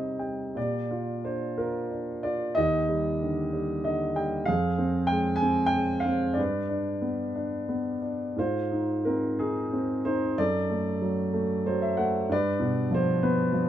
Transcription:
Already playing: C3 G3 C4 D#4 C5 D#5
0.19 G3 G5
0.55 A#2 G4 D5
0.91 F4
1.24 D4 C5
1.58 F4 A#4
1.91 D4
2.23 F4 D5
2.55 D#2 G4 D#5
2.89 G3
3.22 D3
3.53 G3
3.84 D3 D#5
4.16 G3 G5
4.45 F2 G#4 F5
4.78 C4
5.07 G#3 G5
5.36 G#5
5.42 C4
5.66 G5
5.73 G#3
6.00 F5
6.05 C4
6.34 G2 D5
6.38 B4
6.69 D4
7.02 B3
7.35 D4
7.68 B3
8.02 D4
8.36 G#2 F4 C5
8.72 D#4
9.05 C4 A#4
9.39 D#4 G#4
9.73 C4
10.05 D#4 C5
10.38 F#2 A4 D5
10.69 A3
11.01 F#3
11.33 A3
11.66 F#3 C5
11.82 E5
11.97 A3 F#5
12.29 G2 B4 D5
12.60 B2
12.91 F3 C5
13.23 B3 B4
13.53 F3

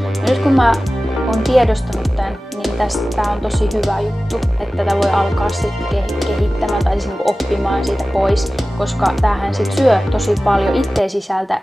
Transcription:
Already playing: G2 C4 G4 D5
0.15 closed hi-hat
0.27 snare, closed hi-hat
0.57 C4 D#4 G4 A#4, kick, cross-stick
0.74 closed hi-hat
0.86 C2, closed hi-hat
1.04 C2
1.16 C4 D#4 G4 A#4
1.33 closed hi-hat
1.46 A#1, snare, closed hi-hat
1.63 kick
1.75 cross-stick
1.93 A#1, closed hi-hat
2.05 A#1 A#4, kick, closed hi-hat
2.35 cross-stick
2.52 F5, closed hi-hat
2.62 A#1 C6, snare, closed hi-hat
2.94 A#1 D4 F4 G#4 A#4, cross-stick
3.12 closed hi-hat
3.24 closed hi-hat
3.41 A#1
3.54 D4 F4 G#4 A#4, kick, cross-stick
3.71 closed hi-hat
3.83 G#1, snare, closed hi-hat
4.30 A#1, closed hi-hat
4.43 kick, closed hi-hat
4.72 F2, cross-stick
4.90 closed hi-hat
5.02 snare, closed hi-hat
5.32 D4 F4 G#4 A#4, kick, cross-stick
5.50 closed hi-hat
5.61 A#1, closed hi-hat
5.79 A#1
5.91 kick
6.09 D2 D4 F4 G#4 C5, closed hi-hat
6.22 snare, closed hi-hat
6.38 D4 F4 G#4 A#4, kick
6.51 G#1, cross-stick
6.68 A#1 D4 F4 G#4 A#4, closed hi-hat
6.80 C2 C4, kick, closed hi-hat
7.11 cross-stick
7.28 closed hi-hat
7.40 C2 G4, snare, closed hi-hat
7.69 C2 C4 D#4 G4 A#4, cross-stick
7.87 closed hi-hat
7.99 closed hi-hat
8.04 D5
8.17 C2
8.29 C4 D#4 G4 A#4, kick, cross-stick
8.46 closed hi-hat
8.59 A#1, snare, closed hi-hat
9.06 C2, closed hi-hat
9.18 kick, closed hi-hat
9.48 G2, cross-stick
9.65 closed hi-hat
9.77 snare, closed hi-hat
10.07 C4 D#4 G4 A#4, kick, cross-stick
10.24 closed hi-hat
10.36 C2, closed hi-hat
10.54 C2
10.66 C4 D#4 G4 A#4
10.84 closed hi-hat
10.96 A#1, snare, closed hi-hat

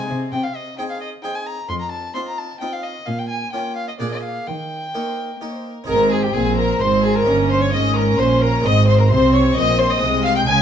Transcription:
Already playing: C4 D#4 G#4
0.10 C3 C4 G#4
0.32 C3 G5
0.44 F5
0.56 D#5
0.78 C4 D#4 G#4 G5
0.90 F5
1.01 D#5
1.23 C4 D#4 G#4 G5
1.35 G#5
1.46 A#5
1.69 F2 C6
1.80 A#5
1.92 A5
2.15 C4 D#4 F4 C6
2.27 A#5
2.38 A5
2.60 C4 D#4 F4 G5
2.73 F5
2.84 D#5
3.06 A#2 F5
3.19 G5
3.29 G#5
3.52 A#3 C#4 F4 G5
3.76 F5
3.89 D#5
3.99 A#2 A#3 D4 G#4 D5
4.12 D#5
4.23 F5
4.47 D#3 G5
4.94 A#3 D#4 A#4 C#5
5.06 C5
5.17 A#4
5.41 A#3 D#4 A#4 C#5
5.54 C5
5.65 A#4
5.84 C4 D#4 G#4 A#4 A#5
5.88 G#1 G#2 C4 A#4
6.11 G#4 G#5
6.23 G4 G5
6.34 A#1 A#2 C4 G#4 G#5
6.56 A#4 A#5
6.79 G#1 G#2 C4 C5 C6
7.03 G#4 G#5
7.15 A#4 A#5
7.23 A#3 C#4 D#4
7.27 G1 G2 C#4
7.50 C5 C6
7.61 C#5 C#6
7.73 G#1 G#2 C#4 D#5 D#6
7.96 A#4 A#5
8.18 A#1 A#2 C5 C6
8.41 A#4 A#5
8.60 G#3 C4 D#4 D#6
8.65 G#1 G#2 C4 D#5
8.87 C5 C6
8.99 A#4 A#5
9.10 C2 C3 C4 C5 C6
9.33 C#5 C#6
9.55 A#1 A#2 C4 D#5 D#6
9.79 C5 C6
9.90 D#5 D#6
9.98 G#3 C4 D#4
10.02 C2 C3 G#3
10.24 F5 F6
10.36 G5 G6
10.46 C#2 C#3 G#3 G#5 G#6

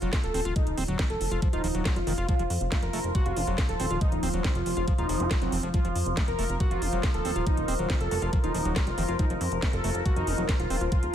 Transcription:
Already playing: F3 F4 C5 F5
0.02 F1 F#3, closed hi-hat
0.13 kick, snare, closed hi-hat
0.24 D#1 A4, closed hi-hat
0.34 D#1 C4, open hi-hat
0.45 D#1 F4, closed hi-hat
0.56 D#4, kick, closed hi-hat
0.67 D#1, closed hi-hat
0.78 D#1 C4, open hi-hat
0.88 D#1 F#3, closed hi-hat
0.99 D#3, kick, snare, closed hi-hat
1.10 F1 A4, closed hi-hat
1.21 F1, open hi-hat
1.31 F1 F4, closed hi-hat
1.42 F3, kick, closed hi-hat
1.53 D#1 D#4 F4, closed hi-hat
1.64 D#1 F3, open hi-hat
1.75 D#1 F#3, closed hi-hat
1.85 kick, snare, closed hi-hat
1.96 F1 A3 F4, closed hi-hat
2.07 F1 D#3, open hi-hat
2.18 F1 F4, closed hi-hat
2.29 F3 F4, kick, closed hi-hat
2.39 F1 F3, closed hi-hat
2.50 F2, open hi-hat
2.61 F1, closed hi-hat
2.72 A3, kick, snare, closed hi-hat
2.83 F1 A#4, closed hi-hat
2.93 F1 A3, open hi-hat
3.04 F1, closed hi-hat
3.15 F#4, kick, closed hi-hat
3.26 F1 F4, closed hi-hat
3.37 F1 C4, open hi-hat
3.47 F1 F#3, closed hi-hat
3.58 kick, snare, closed hi-hat
3.69 D#1 A4, closed hi-hat
3.80 D#1 C4, open hi-hat
3.90 D#1 F4, closed hi-hat
4.01 D#4, kick, closed hi-hat
4.12 D#1, closed hi-hat
4.23 D#1 C4, open hi-hat
4.34 D#1 F#3, closed hi-hat
4.44 D#3, kick, snare, closed hi-hat
4.55 F1 F4, closed hi-hat
4.66 F1, open hi-hat
4.77 F1 F4, closed hi-hat
4.88 F3, kick, closed hi-hat
4.98 D#1 D#4 F4, closed hi-hat
5.09 F1 F3, open hi-hat
5.20 F1 F#4, closed hi-hat
5.31 kick, snare, closed hi-hat
5.42 F1 F#3 C4, closed hi-hat
5.52 F1 F3, open hi-hat
5.63 F1 F3, closed hi-hat
5.74 F3 F4 A#4, kick, closed hi-hat
5.85 F1 F3, closed hi-hat
5.95 F2, open hi-hat
6.06 F1, closed hi-hat
6.17 A3, kick, snare, closed hi-hat
6.21 A#5
6.28 F1 A#4, closed hi-hat
6.39 F1 A3, open hi-hat
6.49 F1, closed hi-hat
6.60 F#4, kick, closed hi-hat
6.71 F1 F4, closed hi-hat
6.82 F1 C4, open hi-hat
6.93 F1 F#3, closed hi-hat
7.03 kick, snare, closed hi-hat
7.14 D#1 A4, closed hi-hat
7.25 D#1 C4, open hi-hat
7.36 D#1 F4, closed hi-hat
7.47 D#4, kick, closed hi-hat
7.57 D#1, closed hi-hat
7.68 D#1 C4, open hi-hat
7.79 D#1 F#3, closed hi-hat
7.90 D#3, kick, snare, closed hi-hat
8.01 F1 A4, closed hi-hat
8.11 F1 F#3, open hi-hat
8.22 F1 F4, closed hi-hat
8.33 F3, kick, closed hi-hat
8.44 D#1 D#4 F4, closed hi-hat
8.54 D#1 F3, open hi-hat
8.65 D#1 F#3, closed hi-hat
8.76 kick, snare, closed hi-hat
8.87 F1 A3 F4, closed hi-hat
8.98 F1 D#3, open hi-hat
9.08 F1 F4, closed hi-hat
9.19 F3 D#4, kick, closed hi-hat
9.30 F1 F3, closed hi-hat
9.41 F2, open hi-hat
9.52 F1, closed hi-hat
9.62 A3, kick, snare, closed hi-hat
9.73 F1 A4, closed hi-hat
9.84 F1 A3, open hi-hat
9.95 F1, closed hi-hat
10.06 F#4, kick, closed hi-hat
10.16 F1 D#4, closed hi-hat
10.27 F1 C4, open hi-hat
10.38 F1 F#3, closed hi-hat
10.49 kick, snare, closed hi-hat
10.60 D#1 F4, closed hi-hat
10.70 D#1 C4, open hi-hat
10.81 D#1 F4, closed hi-hat
10.92 F4, kick, closed hi-hat
11.03 D#1, closed hi-hat

